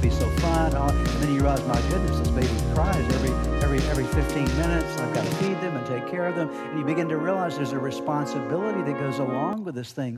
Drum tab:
RD |--x---x---x---x-|--x---x---x---x-|--x---x---x---x-|--x---x---x---x-|
HH |x-x-x-x-x-x-x-x-|x-x-x-x-x-x-x-x-|x-x-x-x-x-x-x-x-|x-x-x-x-x-x-x-x-|
SH |--x-x-x---x--xx-|--x-x-x--xx--xx-|--x-x-x---x--xx-|--x-x-x--xx--xx-|
SD |-oo-o-------o--o|-oo-o---o---o---|-oo-o-------o--o|-oo-o---o---oooo|
BD |o-o-------o-----|o---------o-----|o-o-------o-----|o---------------|

RD |----------------|----------------|----------------|
HH |----------------|----------------|----------------|
SH |----------------|----------------|----------------|
SD |----------------|----------------|----------------|
BD |----------------|----------------|----------------|